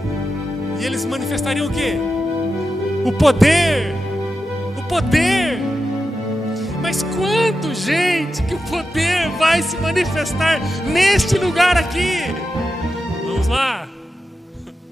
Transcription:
0.02 double bass section G1, cello section G2, french horn section D4, viola section A4, violin section B4 G5
0.32 viola section A4, violin section B4 G5
0.59 cello section G2, viola section A4, violin section B4 G5
0.86 french horn section E4, viola section A4, violin section B4 G5
1.14 cello section G2, french horn section D4, viola section A4, violin section B4 G5
1.42 viola section A4, violin section B4 G5
1.69 double bass section G1, cello section G2, french horn section E4, viola section B4, violin section B4 G5, taiko
1.97 viola section B4, violin section B4 G5
2.24 cello section G2, viola section B4, violin section B4 G5
2.51 french horn section F#4, viola section B4, violin section B4 G5
2.79 cello section G2, french horn section G4, viola section B4, violin section B4 G5
3.07 viola section B4, violin section B4 G5
3.22 french horn section A4
3.34 double bass section G1, cello section G2, french horn section G4, viola section B4, violin section B4 G5
3.62 viola section B4, violin section B4 G5
3.90 cello section G2, viola section B4, violin section B4 G5
4.17 viola section B4, violin section B4 G5
4.45 cello section G2, violin section B4 G5, french horn section B4, viola section B4
4.72 violin section B4 G5, viola section B4
5.00 double bass section A1, cello section A2, french horn section B3, viola section A4, violin section C#5 F#5, taiko
5.29 viola section A4, violin section C#5 F#5
5.55 cello section A2, french horn section C#4, viola section A4, violin section C#5 F#5
5.83 viola section A4, violin section C#5 F#5
6.11 cello section A2, french horn section A3, viola section A4, violin section C#5 F#5
6.40 viola section A4, violin section C#5 F#5
6.68 double bass section D2, cello section D3, french horn section F#3, viola section A4, violin section C5 A5
6.97 viola section A4, violin section C5 A5
7.25 cello section D3, viola section A4, violin section C5 A5
7.53 viola section A4, violin section C5 A5
7.81 cello section D3, viola section A4, violin section C5 A5
8.10 viola section A4, violin section C5 A5
8.37 double bass section G1, cello section G2, french horn section D3 A#3, violin section A3 A#4 G5, viola section A#4, taiko
8.66 double bass section G1, cello section G2, violin section A#3
8.92 double bass section G1, cello section G2, violin section D4, viola section D5
9.21 double bass section G1, cello section G2, violin section A3 A5, viola section C5
9.48 double bass section G1, cello section G2, violin section A#3 A#5, viola section A#4
9.76 double bass section G1, cello section G2, violin section D4
10.03 double bass section G1, cello section G2, violin section A3 G5, viola section D5
10.30 double bass section G1, cello section G2, violin section A#3, viola section C5
10.58 double bass section G1, cello section G2, violin section D4, viola section A#4
10.87 double bass section G1, cello section G2, violin section A3
11.15 double bass section G1, cello section G2, violin section A#3 D5, viola section A4
11.43 double bass section G1, cello section G2, violin section D4, viola section A#4
11.71 double bass section D#2, cello section D#2, french horn section F3 A#3, violin section A#3 A#4 G5, taiko
11.99 double bass section D#2, cello section D#2, violin section D#4
12.27 double bass section D#2, cello section D#2, violin section F4, viola section C5
12.54 double bass section D#2, cello section D#2, violin section A#3 A5, taiko
12.82 double bass section D#2, cello section D#2, violin section D#4 A#5, viola section A#4
13.09 double bass section D#2, cello section D#2, violin section F4, viola section G4
13.36 cello section D#2, double bass section D#2, violin section A#3 G5, taiko

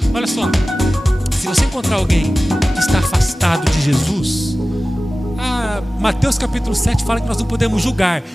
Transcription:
0.00 analog synth bass F#1, tine electric piano G#3 A#3 C#4 D#4, kick, closed hi-hat, shaker
0.16 shaker
0.28 open hi-hat, shaker
0.41 analog synth bass F#2, clean electric guitar F#4, high conga, low conga, shaker
0.53 analog synth bass F#2, clean electric guitar F#4, kick, snare, closed hi-hat, shaker
0.68 clean electric guitar F#5, closed hi-hat, shaker
0.79 analog synth bass F#1, tine electric piano G#3 A#3 C#4 D#4, clean electric guitar F#4, open hi-hat, shaker
0.94 clean electric guitar C#5, closed hi-hat, shaker
1.06 analog synth bass F#1, clean electric guitar F#4, kick, closed hi-hat, shaker
1.20 high conga, shaker
1.32 open hi-hat, shaker
1.46 clean electric guitar F#4, shaker
1.58 clean electric guitar A#4, kick, snare, closed hi-hat, shaker
1.72 closed hi-hat, shaker
1.83 analog synth bass F#2, clean electric guitar C#4, open hi-hat, high conga, shaker
1.98 analog synth bass F#1, closed hi-hat, shaker
2.09 analog synth bass F#2, tine electric piano G#3 A#3 C#4 D#4, kick, closed hi-hat, shaker
2.24 analog synth bass F#2, closed hi-hat, shaker
2.36 kick, open hi-hat, shaker
2.50 clean electric guitar F#4, closed hi-hat, high conga, low conga, shaker
2.62 analog synth bass F#2, clean electric guitar F#4, kick, snare, closed hi-hat, shaker
2.76 clean electric guitar F#5, open hi-hat, shaker
2.88 analog synth bass F#1, tine electric piano G#3 A#3 C#4 D#4, clean electric guitar F#4, snare, open hi-hat, shaker
3.03 clean electric guitar C#5, closed hi-hat, shaker
3.14 analog synth bass C#2, clean electric guitar F#4, kick, closed hi-hat, shaker
3.29 closed hi-hat, high conga, shaker
3.40 analog synth bass F#2, open hi-hat, shaker
3.55 clean electric guitar F#4, closed hi-hat, shaker
3.67 clean electric guitar A#4, kick, snare, closed hi-hat, shaker
3.81 closed hi-hat, shaker
3.92 analog synth bass D#2, clean electric guitar C#4, open hi-hat, high conga, shaker
4.07 closed hi-hat, shaker
4.17 analog synth bass G#1, tine electric piano F#3 B3 D#4, string section F#5 A#5
4.59 clean electric guitar G#4
4.71 clean electric guitar G#4
4.85 clean electric guitar G#5
4.97 clean electric guitar G#4
5.11 clean electric guitar D#5
5.23 clean electric guitar G#4
5.64 clean electric guitar G#4
5.75 clean electric guitar B4
6.01 clean electric guitar D#4
6.68 clean electric guitar G#4
6.80 clean electric guitar G#4
6.94 clean electric guitar G#5
7.06 clean electric guitar G#4
7.20 clean electric guitar D#5
7.32 clean electric guitar G#4
7.72 clean electric guitar G#4
7.84 clean electric guitar B4

